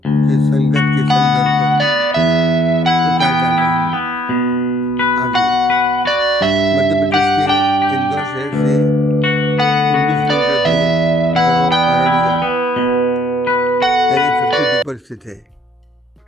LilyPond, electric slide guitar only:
\new Staff \with { instrumentName = "Electric slide guitar" } { \time 6/8 \key d \major \tempo 4. = 57 r4. fis''4 d''8 | e''4 fis''8 g''4 r8 | r4. fis''4 d''8 | e''4 fis''8 g''4 r8 |
r4. fis''4 d''8 | e''4 fis''8 g''4 r8 | r4. fis''4 d''8 | }